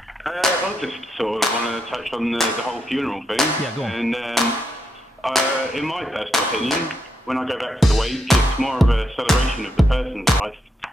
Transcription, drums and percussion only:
0.45 clap
1.43 clap
2.42 clap
3.40 clap
4.38 clap
5.37 clap
6.35 clap
6.72 clap
7.82 kick, crash
8.31 kick, clap
8.81 kick
9.30 kick, clap
9.79 kick
10.28 kick, clap

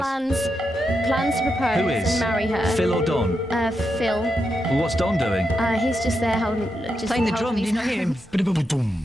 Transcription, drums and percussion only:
0.30 bombo low, cowbell, low conga, djembe bass
0.45 bombo rim, cowbell, high conga
0.60 bombo rim, djembe slap
0.74 cowbell, djembe slap
0.88 bombo low, djembe tone, high conga, djembe bass
1.03 cowbell
1.17 bombo rim, djembe slap, low conga
1.32 cowbell, djembe slap, high conga
1.46 bombo low, cowbell, djembe bass
1.76 bombo rim, cowbell, high conga, djembe tone
1.91 djembe slap
2.04 bombo low, cowbell, low conga, djembe bass
2.20 bombo rim, cowbell, high conga
2.35 bombo rim, djembe slap
2.49 cowbell, djembe slap
2.64 bombo low, djembe tone, high conga, djembe bass
2.78 cowbell
2.93 bombo rim, djembe slap, low conga
3.07 cowbell, djembe slap, high conga
3.21 bombo low, cowbell, djembe bass
3.50 bombo rim, cowbell, high conga, djembe tone
3.66 djembe slap
3.79 bombo low, cowbell, low conga, djembe bass
3.94 bombo rim, cowbell, high conga
4.08 bombo rim, djembe slap
4.22 cowbell, djembe slap
4.36 bombo low, high conga, djembe tone, djembe bass
4.51 cowbell
4.65 bombo rim, djembe slap, low conga
4.79 cowbell, djembe slap, high conga
4.93 bombo low, cowbell, djembe bass
5.21 bombo rim, cowbell, high conga, djembe tone
5.37 djembe slap
5.50 bombo low, cowbell, low conga, djembe bass
5.63 cowbell, high conga
5.78 bombo rim, high conga
5.91 cowbell, djembe slap, high conga
6.05 bombo low, high conga, djembe tone, djembe bass
6.19 cowbell, djembe slap
6.33 bombo rim, low conga
6.47 cowbell, djembe slap, high conga
6.61 bombo rim, cowbell, djembe slap, high conga, djembe bass
6.75 bombo rim, high conga
6.88 bombo rim, cowbell, high conga, djembe tone
7.04 djembe slap
7.16 bombo low, cowbell, low conga, djembe bass

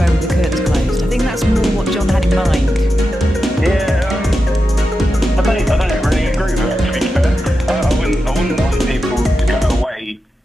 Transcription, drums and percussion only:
0.07 closed hi-hat
0.21 shaker
0.30 kick, closed hi-hat, shaker
0.44 finger snap, shaker
0.52 closed hi-hat
0.66 kick, closed hi-hat, shaker
0.75 snare, closed hi-hat, shaker
0.89 shaker
0.97 closed hi-hat
1.11 shaker
1.19 closed hi-hat, shaker
1.33 shaker
1.42 kick, closed hi-hat
1.56 shaker
1.64 snare, closed hi-hat, shaker
1.78 shaker
1.86 closed hi-hat
2.00 shaker
2.09 kick, closed hi-hat, shaker
2.23 finger snap, shaker
2.31 closed hi-hat
2.45 kick, closed hi-hat, shaker
2.54 snare, closed hi-hat, shaker
2.68 shaker
2.76 finger snap, closed hi-hat
2.90 shaker
2.98 closed hi-hat, shaker
3.13 shaker
3.21 kick, closed hi-hat
3.35 shaker
3.43 snare, closed hi-hat, shaker
3.57 kick, shaker
3.66 closed hi-hat
3.80 shaker
3.88 kick, closed hi-hat, shaker
4.02 finger snap, shaker
4.10 closed hi-hat
4.24 kick, closed hi-hat, shaker
4.33 snare, closed hi-hat, shaker
4.47 shaker
4.55 closed hi-hat
4.69 closed hi-hat, shaker
4.77 closed hi-hat, shaker
4.92 shaker
5.00 kick, closed hi-hat
5.14 shaker
5.22 snare, closed hi-hat, shaker
5.36 shaker
5.45 closed hi-hat
5.59 shaker
5.67 kick, closed hi-hat, shaker
5.81 finger snap, shaker
5.89 closed hi-hat
6.03 kick, closed hi-hat, shaker
6.12 snare, closed hi-hat, shaker
6.26 shaker
6.34 finger snap, closed hi-hat
6.48 shaker
6.56 closed hi-hat, shaker
6.70 shaker
6.79 kick, closed hi-hat
6.93 shaker
7.01 snare, closed hi-hat, shaker
7.15 kick, shaker
7.24 closed hi-hat
7.38 shaker
7.46 kick, closed hi-hat, shaker
7.60 finger snap, shaker
7.68 closed hi-hat
7.83 kick, closed hi-hat, shaker
7.91 snare, closed hi-hat, shaker
8.05 shaker
8.13 closed hi-hat
8.27 shaker
8.36 closed hi-hat, shaker
8.50 shaker
8.58 kick, closed hi-hat
8.72 shaker
8.80 snare, closed hi-hat, shaker
8.94 shaker
9.03 closed hi-hat
9.17 shaker
9.25 kick, closed hi-hat, shaker
9.39 finger snap, shaker
9.48 closed hi-hat
9.62 kick, closed hi-hat, shaker
9.70 snare, closed hi-hat, shaker

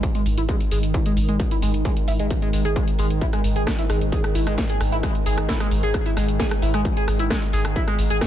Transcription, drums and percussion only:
0.03 kick, closed hi-hat
0.15 closed hi-hat
0.26 open hi-hat
0.38 closed hi-hat
0.49 kick, closed hi-hat
0.60 closed hi-hat
0.71 open hi-hat
0.83 closed hi-hat
0.94 kick, closed hi-hat
1.06 closed hi-hat
1.17 open hi-hat
1.29 closed hi-hat
1.40 kick, closed hi-hat
1.51 closed hi-hat
1.62 open hi-hat
1.74 closed hi-hat
1.85 kick, closed hi-hat
1.97 closed hi-hat
2.08 open hi-hat
2.19 closed hi-hat
2.31 kick, closed hi-hat
2.42 closed hi-hat
2.53 open hi-hat
2.65 closed hi-hat
2.76 kick, closed hi-hat
2.88 closed hi-hat
2.99 open hi-hat
3.10 closed hi-hat
3.21 kick, closed hi-hat
3.33 cross-stick, closed hi-hat
3.44 open hi-hat
3.56 closed hi-hat
3.67 kick, cross-stick, snare, closed hi-hat
3.79 closed hi-hat
3.90 cross-stick, open hi-hat
4.01 closed hi-hat
4.12 kick, closed hi-hat
4.24 cross-stick, closed hi-hat
4.35 open hi-hat
4.47 cross-stick, closed hi-hat
4.58 kick, snare, closed hi-hat
4.70 closed hi-hat
4.81 cross-stick, open hi-hat
4.92 closed hi-hat
5.03 kick, cross-stick, closed hi-hat
5.15 closed hi-hat
5.26 open hi-hat
5.38 cross-stick, closed hi-hat
5.49 kick, snare, closed hi-hat
5.60 cross-stick, closed hi-hat
5.71 open hi-hat
5.83 closed hi-hat
5.94 kick, cross-stick, closed hi-hat
6.06 closed hi-hat
6.17 cross-stick, open hi-hat
6.29 closed hi-hat
6.40 kick, snare, closed hi-hat
6.51 cross-stick, closed hi-hat
6.62 open hi-hat
6.74 cross-stick, closed hi-hat
6.85 kick, closed hi-hat
6.97 closed hi-hat
7.08 cross-stick, open hi-hat
7.19 closed hi-hat
7.30 kick, cross-stick, snare, closed hi-hat
7.42 closed hi-hat
7.53 open hi-hat
7.65 cross-stick, closed hi-hat
7.76 kick, closed hi-hat
7.88 cross-stick, closed hi-hat
7.99 open hi-hat
8.10 closed hi-hat
8.21 kick, cross-stick, snare, closed hi-hat

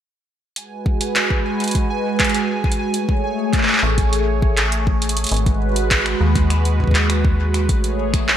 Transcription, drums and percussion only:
0.56 closed hi-hat
0.86 kick
1.01 closed hi-hat
1.16 clap, closed hi-hat
1.30 kick
1.60 closed hi-hat
1.64 closed hi-hat
1.68 closed hi-hat
1.71 closed hi-hat
1.75 kick, closed hi-hat
2.20 kick, clap, closed hi-hat
2.25 closed hi-hat
2.29 closed hi-hat
2.34 closed hi-hat
2.64 kick
2.72 closed hi-hat
2.94 closed hi-hat
3.09 kick
3.53 kick, clap, closed hi-hat
3.58 clap
3.63 clap
3.68 clap
3.73 clap
3.78 clap
3.98 kick, closed hi-hat
4.13 closed hi-hat
4.42 kick
4.57 clap, closed hi-hat
4.72 closed hi-hat
4.87 kick
5.02 closed hi-hat
5.09 closed hi-hat
5.17 closed hi-hat
5.24 closed hi-hat
5.27 closed hi-hat
5.29 closed hi-hat
5.32 closed hi-hat
5.34 closed hi-hat
5.37 closed hi-hat
5.46 kick, closed hi-hat
5.76 closed hi-hat
5.91 kick, clap, closed hi-hat
6.06 finger snap, closed hi-hat
6.35 kick, closed hi-hat
6.50 finger snap, closed hi-hat
6.65 closed hi-hat
6.80 kick
6.84 kick
6.87 kick
6.91 kick, clap, closed hi-hat
7.10 finger snap, closed hi-hat
7.25 kick
7.54 finger snap, closed hi-hat
7.69 kick, closed hi-hat
7.84 closed hi-hat
8.14 finger snap, kick, closed hi-hat
8.28 clap

